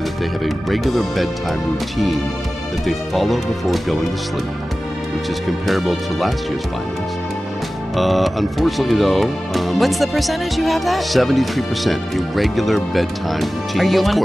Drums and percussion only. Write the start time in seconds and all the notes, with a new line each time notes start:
0.05 snare
0.18 high tom
0.35 mid tom
0.51 mid tom
0.67 floor tom
0.83 kick, crash
1.16 ride
1.49 ride
1.80 snare, clap, ride
2.13 ride
2.44 kick, ride
2.78 kick, ride
3.10 ride
3.42 ride
3.73 snare, clap, ride
4.06 ride
4.39 ride
4.71 kick, ride
5.04 ride
5.37 ride
5.68 snare, clap, ride
5.99 ride
6.32 kick, ride
6.64 kick, ride
6.97 ride
7.30 ride
7.62 snare, clap
7.94 high tom
8.10 mid tom
8.26 mid tom
8.58 kick, ride
8.90 ride
9.22 ride
9.54 snare, clap, ride
9.86 ride
10.18 kick, ride
10.51 kick, ride
10.82 ride
11.16 ride
11.47 snare, clap, ride
11.80 ride
12.12 ride
12.44 kick, ride
12.77 ride
13.09 ride
13.41 snare, clap, ride
13.74 ride
14.05 kick, ride